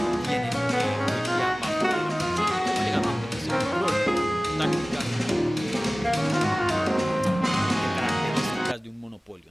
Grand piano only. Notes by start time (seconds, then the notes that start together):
Already playing: G#3 B3 D4 E4 F4
1.81 G#3 A#3 C4 D#4 F#4
2.94 G#3 A#3 C4 C#4 F4
4.06 G#3 A#3 C4 C#4 F4
4.63 G#3 A#3 C4 C#4 F4
5.29 G3 A#3 C#4 D#4 F4
6.86 G#3 A#3 C4 D#4 F#4